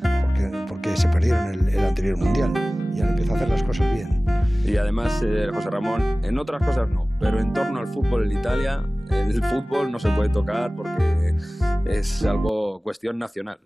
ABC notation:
X:1
M:4/4
L:1/16
Q:1/4=96
K:Cm
V:1 name="Alto saxophone"
F z2 E z E F z F z2 G z4 | G z2 F z F G z G z2 F z4 | E z2 F z F G z3 F z4 z | F z2 G z G B z3 G z F z G z |
E z2 F z F G z3 F z4 z |]
V:2 name="Tine electric piano"
[G,CDE]12- [G,CDE]2 [E,F,A,CF]2- | [E,F,A,CF]12- [E,F,A,CF]2 z2 | [E,F,B,F]12- [E,F,B,F]2 [D,G,B,G]2- | [D,G,B,G]12- [D,G,B,G]2 z2 |
[E,G,CG]12- [E,G,CG]2 [E,A,CF]2 |]
V:3 name="808-style bass" clef=bass
C,,3 z3 E,,3 z G,,,2 E,,,2 F,,,2 | z3 F,,,3 E,,,2 G,,, z F,,, G,,, A,,,2 F,,,2 | E,,,3 z3 F,,,3 z B,,,2 F,,,2 G,,,2 | z3 G,,,3 D,,,4 G,,,3 z3 |
C,,3 z3 E,,3 z G,,,2 E,,,2 F,,,2 |]